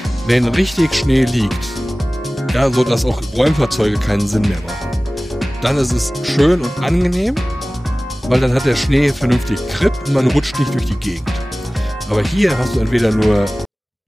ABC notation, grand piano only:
X:1
M:4/4
L:1/16
Q:1/4=123
K:Abmix
V:1 name="Grand piano"
[G,B,CE] z2 [G,B,CE] z3 [A,B,DF]2 [A,B,DF] z [A,B,DF]3 [A,B,DF] z | [A,EFc]3 [A,CEF] z3 [G,B,DF]2 z3 [G,B,DF] z [G,B,DG] z | [G,B,CE] z2 [G,B,CE] z3 [A,B,DF]2 [A,B,DF] z [A,B,DF]3 [A,B,DF] z | [A,EFc]3 [A,CEF] z3 [G,B,DF]2 z3 [G,B,DF] z [G,B,DG] z |
[G,B,CE] z2 [G,B,CE] z3 [A,B,DF]2 [A,B,DF] z [A,B,DF]3 [A,B,DF] z | [A,EFc]3 [A,CEF] z3 [G,B,DF]2 z3 [G,B,DF] z [G,B,DG] z | [G,B,CE] z2 [G,B,CE] z3 [A,B,DF]2 [A,B,DF] z [A,B,DF]3 [A,B,DF] z |]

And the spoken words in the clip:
Wenn richtig Schnee liegt, ja, so dass auch Räumfahrzeuge keinen Sinn mehr machen, dann ist es schön und angenehm, weil dann hat der Schnee vernünftig Grip und man rutscht nicht durch die Gegend. Aber hier hast du entweder nur